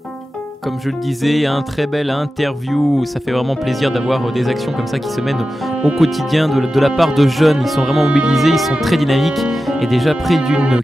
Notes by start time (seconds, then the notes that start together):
0.05 C4
0.34 G#4
0.63 C4
0.92 F4
1.22 A#3
1.50 C4
1.79 G#4
2.08 C4
2.38 G#4
2.67 C4
2.97 F4
3.27 A#3
3.56 A#2 C#3 G#3 C4 D#4 C5
3.86 F4
4.16 A#3 C4
4.45 G#4
4.74 C4
5.03 G#3 G#4
5.33 C4
5.61 C3 C4 F4
5.91 F4
6.20 C4
6.48 C4 G#4
6.78 C4
7.06 G#4
7.36 C4 C#4
7.64 D#2 C#3 G3 C#4 D#4
7.93 F4
8.23 A#3
8.51 G4
8.80 A#3
9.07 C#4 G4
9.37 A#3
9.66 C4 C#4 D#4 F4
9.96 F4
10.26 C4
10.54 G#4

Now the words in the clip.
Comme je le disais, un très bel interview. Ça fait vraiment plaisir d'avoir euh, des actions comme ça qui se mènent au quotidien de, la part de jeunes. Ils sont vraiment mobilisés, ils sont très dynamiques et déjà près d'une